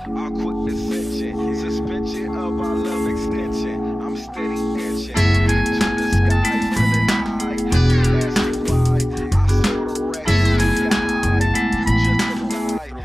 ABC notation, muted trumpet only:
X:1
M:4/4
L:1/16
Q:"Swing 16ths" 1/4=94
K:A
V:1 name="Muted trumpet"
z16 | z16 | [K:F#m] e2 g2 g3 a3 b3 z3 | z16 |
e2 g2 g3 a3 b3 z3 |]